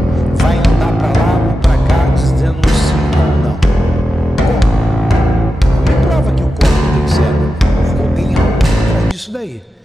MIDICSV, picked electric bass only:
0, 0, Header, 1, 2, 480
1, 0, Start_track
1, 0, Tempo, 995025
1, 1752, Time_signature, 4, 2, 24, 8
1, 4396, End_track
2, 0, Start_track
2, 0, Title_t, "Picked electric bass"
2, 0, Program_c, 0, 34
2, 0, Note_on_c, 0, 28, 93
2, 245, Note_off_c, 0, 28, 0
2, 314, Note_on_c, 0, 33, 98
2, 725, Note_off_c, 0, 33, 0
2, 793, Note_on_c, 0, 36, 83
2, 1204, Note_off_c, 0, 36, 0
2, 1272, Note_on_c, 0, 38, 86
2, 1683, Note_off_c, 0, 38, 0
2, 1752, Note_on_c, 0, 28, 91
2, 2163, Note_off_c, 0, 28, 0
2, 2229, Note_on_c, 0, 33, 94
2, 2642, Note_off_c, 0, 33, 0
2, 2709, Note_on_c, 0, 36, 83
2, 3122, Note_off_c, 0, 36, 0
2, 3191, Note_on_c, 0, 38, 82
2, 3604, Note_off_c, 0, 38, 0
2, 3671, Note_on_c, 0, 28, 98
2, 4084, Note_off_c, 0, 28, 0
2, 4152, Note_on_c, 0, 33, 86
2, 4396, Note_off_c, 0, 33, 0
2, 4396, End_track
0, 0, End_of_file